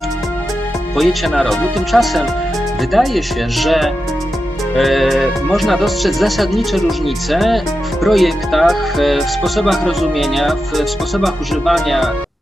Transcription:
Already playing: analog synth bass F1, string section F3 F4 G#4, felt piano D#4, soft synth lead F5
0.02 string section D#5
0.11 shaker
0.23 felt piano F4, kick, shaker
0.49 felt piano G#4, soft synth lead G#5, shaker
0.74 felt piano F4, kick, shaker
1.00 shaker
1.26 felt piano F4, kick, shaker
1.51 felt piano D#4, soft synth lead F5, shaker
1.64 soft synth lead D#5
1.77 felt piano F4, soft synth lead F5, kick, shaker
2.02 felt piano D#4, shaker
2.16 shaker
2.28 felt piano F4, kick, shaker
2.52 felt piano G#4, soft synth lead G#5, shaker
2.67 shaker
2.79 analog synth bass F1, felt piano F4, kick, shaker
3.05 shaker
3.31 felt piano F4, kick, shaker
3.56 felt piano D#4, soft synth lead F5, shaker
3.69 soft synth lead D#5
3.76 string section A#4
3.82 felt piano F4, soft synth lead C#5, kick, shaker
4.07 felt piano D#4, shaker
4.20 string section C#5, shaker
4.33 felt piano F4, kick, shaker
4.59 felt piano G#4, soft synth lead C5, shaker
4.84 felt piano F4, soft synth lead C#5, kick, shaker
5.10 shaker
5.36 felt piano F4, kick, shaker
5.61 felt piano D#4, shaker
5.87 felt piano F4, kick, shaker
6.13 felt piano D#4, shaker
6.26 shaker
6.38 felt piano F4, kick, shaker
6.64 felt piano G#4, shaker
6.77 shaker
6.89 analog synth bass F1, felt piano F4, kick, shaker
7.15 string section G#4, shaker
7.41 felt piano F4, kick, shaker
7.66 felt piano D#4, soft synth lead D#5, shaker
7.80 soft synth lead C#5
7.85 string section D#5
7.92 felt piano F4, soft synth lead C5, kick, shaker
8.18 felt piano D#4, shaker
8.31 soft synth lead G#5, shaker
8.43 felt piano F4, kick, shaker
8.69 felt piano G#4, shaker
8.83 soft synth lead G5
8.94 felt piano F4, kick, shaker
9.20 shaker
9.46 felt piano F4, soft synth lead F5, kick, shaker
9.72 felt piano D#4, shaker
9.85 soft synth lead C#5
9.97 felt piano F4, soft synth lead D#5, kick, shaker
10.22 felt piano D#4, shaker
10.36 shaker
10.48 felt piano F4, kick, shaker
10.74 felt piano G#4, shaker
10.87 shaker
11.00 analog synth bass F1, felt piano F4, kick, shaker
11.26 shaker
11.35 string section A#4
11.50 felt piano F4, string section C#5, kick, shaker
11.77 felt piano D#4, soft synth lead F5, shaker
11.90 soft synth lead D#5
12.02 felt piano F4, soft synth lead C#5, kick, shaker

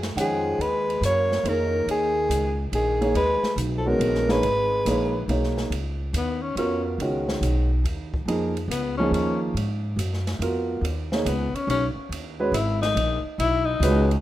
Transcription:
Already playing: upright bass F#2
0.03 snare, ride
0.16 upright bass F2, grand piano D#3 G#3 C#4 F#5, tenor saxophone F3, hi-hat pedal, ride
0.20 soprano saxophone G#4
0.58 upright bass D#2, tenor saxophone G#3, soprano saxophone B4, ride
0.90 ride
1.01 upright bass F#2, tenor saxophone A#3, hi-hat pedal, ride
1.05 soprano saxophone C#5
1.32 snare
1.43 upright bass F2, grand piano A#3 D#4 G#4 C#5, ride
1.48 tenor saxophone D#3, soprano saxophone A#4
1.86 upright bass D#2, tenor saxophone D#3, ride
1.91 soprano saxophone G#4
2.29 upright bass C#2, hi-hat pedal, ride
2.72 upright bass A#1, tenor saxophone D#3, soprano saxophone G#4, ride
3.01 grand piano A#3 D#4 G#4 C#5, ride
3.15 upright bass D#2, tenor saxophone G#3, soprano saxophone B4, ride
3.43 muted upright bass stroke, snare
3.56 upright bass B1, hi-hat pedal, ride
3.76 tenor saxophone F3, soprano saxophone A4
3.86 tenor saxophone D#3, grand piano G#3 B3 C#4 F#4, soprano saxophone A#4
3.99 upright bass A#1, ride
4.15 snare
4.28 tenor saxophone G#3, grand piano A#3 D#4 G#4 C#5, soprano saxophone B4, snare
4.42 upright bass G#1, ride
4.85 upright bass A#1, grand piano A#3 D#4 G#4 C#5, hi-hat pedal, ride
5.28 upright bass B1, grand piano A#3 D#4 G#4 C#5, ride
5.44 snare
5.57 snare
5.70 upright bass C#2, ride
6.13 upright bass D#2, tenor saxophone B3, hi-hat pedal, ride
6.42 tenor saxophone C#4
6.56 upright bass F2, grand piano B3 F4 F#4 A#4, tenor saxophone C#4, ride
6.98 upright bass C#2, grand piano D#3 G#3 C#4 F#4, ride
7.28 snare
7.41 upright bass B1, hi-hat pedal, ride
7.84 upright bass D#2, ride
8.14 kick
8.26 upright bass F2, grand piano F3 A#3 D#4 G#4, ride
8.57 ride
8.68 upright bass C#2, tenor saxophone B3, hi-hat pedal, ride
8.97 grand piano F3 A#3 D#4 G#4, tenor saxophone C#4
9.11 upright bass D#2, tenor saxophone C#4, ride
9.54 upright bass G#2, ride
9.96 upright bass F#2, hi-hat pedal, ride
10.13 snare
10.27 snare, ride
10.39 upright bass F2, grand piano B3 F4 F#4 A#4, ride
10.81 upright bass D#2, ride
11.12 grand piano A#3 D#4 G#4 C#5, snare
11.25 upright bass C#2, tenor saxophone B3, hi-hat pedal, ride
11.53 tenor saxophone C#4, muted upright bass stroke, ride
11.67 upright bass B1, tenor saxophone C#4, ride
11.95 muted upright bass stroke
12.09 upright bass D#2, ride
12.40 grand piano G#3 C#4 F#4 B4
12.52 upright bass G#1, tenor saxophone E4, hi-hat pedal, ride
12.82 tenor saxophone D#4, snare, ride
12.95 upright bass A#1, ride
13.23 muted upright bass stroke
13.38 upright bass B1, tenor saxophone E4, ride
13.65 tenor saxophone D#4
13.80 upright bass C#2, grand piano G#3 C#4 F#4 B4, hi-hat pedal, ride
14.11 ride

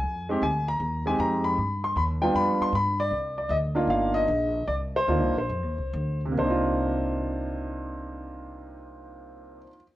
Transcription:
Already playing: grand piano G#5
0.03 upright bass F2
0.29 grand piano G#3 C4 D#4 G4
0.42 upright bass D2, grand piano G#5
0.68 grand piano A#5
0.80 upright bass D#2
1.06 grand piano G#3 C4 D#4 G4 G#5
1.19 upright bass F2, grand piano A#5
1.44 grand piano B5
1.58 upright bass G2
1.84 grand piano C6
1.96 upright bass D#2, grand piano B5
2.21 grand piano G3 B3 D4 F4 G5
2.34 upright bass F2, grand piano B5
2.60 grand piano C6, muted upright bass stroke
2.73 upright bass G2, grand piano B5
3.00 grand piano D5
3.11 upright bass C2
3.38 grand piano D5
3.49 upright bass D2, grand piano D#5
3.75 grand piano A#3 D4 D#4 F4 F5
3.87 upright bass G1, grand piano F5
4.14 grand piano D#5
4.28 upright bass A#1
4.67 upright bass C2, grand piano D5
4.96 grand piano C5
5.08 upright bass D2, grand piano A#3 D4 D#4 F4
5.21 upright bass C2
5.35 upright bass A#1, grand piano C5
5.49 upright bass F2
5.62 upright bass D#2
5.78 upright bass C2
5.93 upright bass D2
6.26 grand piano C3
6.32 grand piano A#3
6.38 upright bass C2, grand piano D4 C5
6.45 grand piano D#4
6.50 grand piano F4

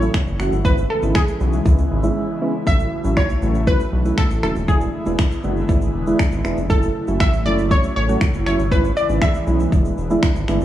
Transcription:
Already playing: analog synth pad C#3 E3 F#3 A3 E4, synth pluck C#5
0.01 synth keys F#3 A3 C#4 E4, shaker
0.14 finger snap, kick, shaker
0.27 analog synth bass F#1, shaker
0.39 analog synth bass F#1, synth keys F#3 A3 C#4 F#4, finger snap, shaker
0.52 analog synth bass G1, shaker
0.65 analog synth bass G#1, synth keys G#3 B3 C#4 E4, analog synth pad G#3 B3 E4, synth pluck B4, kick, shaker
0.78 shaker
0.90 synth pluck A4
1.02 analog synth bass G#1, synth keys G#3 B3 C#4 E4, shaker
1.15 synth pluck G#4, finger snap, kick, shaker
1.28 shaker
1.40 analog synth bass B1, synth keys G#3 B3 C#4 F#4, shaker
1.53 shaker
1.65 analog synth bass C#2, synth keys G#3 B3 C#4 E4, kick, shaker
1.78 shaker
1.91 analog synth bass G#1
2.03 synth keys G#3 B3 C#4 E4, shaker
2.41 synth keys G#3 B3 C#4 E4
2.66 analog synth bass A1, synth keys F#3 A3 C#4 E4, analog synth pad F#3 A3, synth pluck E5, kick, shaker
2.79 shaker
3.04 analog synth bass A1, synth keys F#3 A3 C#4 E4, shaker
3.17 analog synth bass B1, synth pluck C#5, finger snap, kick, shaker
3.29 shaker
3.42 analog synth bass A1, synth keys F#3 A3 C#4 F#4, shaker
3.55 shaker
3.67 synth keys F#3 A3 C#4 E4, synth pluck B4, kick, shaker
3.80 shaker
3.93 analog synth bass B1
4.05 synth keys F#3 A3 C#4 E4, shaker
4.18 synth pluck A4, finger snap, kick, shaker
4.30 analog synth bass A1, shaker
4.43 analog synth bass E1, synth keys F#3 A3 C#4 E4, synth pluck A4, finger snap, shaker
4.55 analog synth bass D#1, shaker
4.68 analog synth bass E1, analog synth pad D3 G#3 B3 E4, synth keys G#3 B3 D4 E4, synth pluck G#4, kick, shaker
4.81 shaker
5.06 analog synth bass E1, synth keys G#3 B3 D4 E4, shaker
5.18 finger snap, kick, shaker
5.31 shaker
5.44 analog synth bass F#1, synth keys G#3 B3 D4 F#4, shaker
5.56 shaker
5.69 analog synth bass G#1, synth keys G#3 B3 D4 E4, kick, shaker
5.82 shaker
5.94 analog synth bass E1
6.07 synth keys G#3 B3 D4 E4, shaker
6.19 finger snap, kick, shaker
6.32 analog synth bass G#1, shaker
6.44 analog synth bass E1, synth keys G#3 B3 D4 E4, finger snap, shaker
6.57 analog synth bass F1, shaker
6.70 analog synth bass F#1, analog synth pad C#3 F#3 A3 E4, synth keys F#3 A3 C#4 E4, synth pluck A4, kick, shaker
6.82 shaker
7.07 analog synth bass F#1, synth keys F#3 A3 C#4 E4, shaker
7.20 analog synth bass A1, synth pluck E5, finger snap, kick, shaker
7.33 shaker
7.45 analog synth bass F#1, synth keys F#3 A3 C#4 E4, synth pluck D5, shaker
7.58 shaker
7.70 synth keys F#3 A3 C#4 E4, synth pluck C#5, kick, shaker
7.83 shaker
7.96 analog synth bass A1, synth pluck C#5
8.08 synth keys F#3 A3 C#4 F#4, shaker
8.21 finger snap, kick, shaker
8.34 analog synth bass F#1, shaker
8.46 analog synth bass F#1, synth keys F#3 A3 C#4 E4, synth pluck C#5, finger snap, shaker
8.59 analog synth bass G1, shaker
8.71 analog synth bass G#1, analog synth pad E3 G#3 B3, synth keys G#3 B3 C#4 E4, synth pluck B4, kick, shaker
8.84 shaker
8.97 synth pluck D5, shaker
9.09 analog synth bass G#1, synth keys G#3 B3 C#4 E4, shaker
9.22 synth pluck E5, finger snap, kick, shaker
9.35 shaker
9.47 analog synth bass B1, synth keys G#3 B3 C#4 E4, shaker
9.60 shaker
9.72 analog synth bass E1, analog synth pad D3 E3, synth keys G#3 B3 D4 E4, kick, shaker
9.85 shaker
9.98 analog synth bass E1, shaker
10.10 synth keys G#3 B3 D4 E4, shaker
10.23 finger snap, kick, shaker
10.36 analog synth bass G#1, shaker
10.48 analog synth bass G1, synth keys G#3 B3 D4 E4, finger snap, shaker
10.61 analog synth bass G#1, shaker

